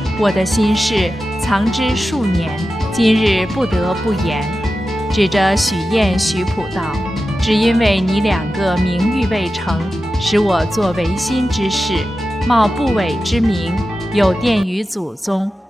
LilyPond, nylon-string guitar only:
\new Staff \with { instrumentName = "Nylon-string guitar" } { \time 4/4 \key d \major \tempo 4 = 131 << { r8 fis'4 d'4 a'4 fis'8 | <g e' g' b'>8 g'4 e'8 <a cis' cis''>8 e'4 cis'8 | <a d' fis' a'>8 fis'4 d'8 fis'8 a'4. | r8 g'4 e'8 r8 e'4 cis'8 |
r8 fis'4 d'8 fis'8 a'4. | r8 g'4 e'8 r8 e'4 cis'8 | r8 fis'4 d'4 a'4 fis'8 | <g e' g'>8 g'4 e'8 <a cis' e' cis''>8 e'4. | } \\ { d4 a4 a,4 a4 | e4 g4 r4 a4 | d4 a4 a,4 cis8 d8 | e4 g4 a,4 a4 |
d4 a4 a,4 r8 d8 | r4 g4 a,4 a4 | d4 a4 a,4 a4 | e4 g4 a,4 b,8 r8 | } >> }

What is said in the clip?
：“我的心事藏之数年，今日不得不言。”指着许燕、许普道：“只因为你两个名誉未成，使我做违心之事，冒不伪之名，有奠于祖宗，